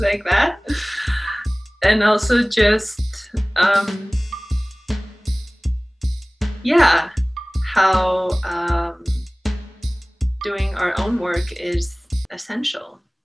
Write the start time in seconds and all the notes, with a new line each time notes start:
0.13 closed hi-hat
0.31 kick, cross-stick, closed hi-hat
0.69 kick, closed hi-hat, tambourine
0.88 closed hi-hat
1.07 kick, closed hi-hat
1.27 high woodblock
1.45 kick, closed hi-hat, tambourine
1.66 closed hi-hat
1.83 kick, cross-stick, closed hi-hat
2.21 kick, cross-stick, open hi-hat, tambourine
2.42 closed hi-hat
2.59 kick, closed hi-hat
2.97 kick, closed hi-hat, tambourine
3.18 closed hi-hat
3.36 kick, snare, closed hi-hat
3.63 snare
3.74 snare, open hi-hat, tambourine
3.88 snare
3.93 closed hi-hat
4.13 kick, closed hi-hat, crash
4.32 high woodblock
4.50 kick, closed hi-hat, tambourine
4.71 closed hi-hat
4.88 kick, snare, closed hi-hat
5.25 kick, closed hi-hat, tambourine
5.47 closed hi-hat
5.64 kick, closed hi-hat
6.01 kick, closed hi-hat, tambourine
6.22 closed hi-hat
6.41 kick, snare, closed hi-hat
6.78 kick, closed hi-hat, tambourine
6.98 closed hi-hat
7.17 kick, closed hi-hat
7.37 high woodblock
7.54 kick, closed hi-hat, tambourine
7.75 closed hi-hat
7.93 kick, snare, closed hi-hat
8.30 kick, closed hi-hat, tambourine
8.51 closed hi-hat
8.68 kick, closed hi-hat
9.06 kick, closed hi-hat, tambourine
9.27 closed hi-hat
9.45 kick, snare, closed hi-hat
9.83 kick, closed hi-hat, tambourine
10.02 closed hi-hat
10.21 kick, closed hi-hat
10.41 high woodblock
10.58 kick, closed hi-hat, tambourine
10.79 closed hi-hat
10.97 kick, snare, closed hi-hat
11.34 kick, closed hi-hat, tambourine
11.56 closed hi-hat
11.72 kick, closed hi-hat
12.10 kick, closed hi-hat, tambourine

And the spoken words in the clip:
like that. And also just, um, yeah, how um, doing our own work is essential,